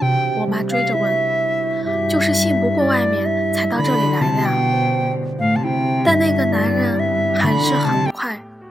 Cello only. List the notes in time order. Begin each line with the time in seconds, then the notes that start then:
1.85 G2
2.81 G2
3.31 G2
3.75 D3
4.20 C3
4.47 B2
5.40 A2
5.56 C3
5.63 C3
6.06 G2
6.53 G2
6.99 G2
7.43 D3
7.86 C3
8.06 D3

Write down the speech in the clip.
我妈追着问：“就是信不过外面才到这里来的呀？”但那个男人还是很快。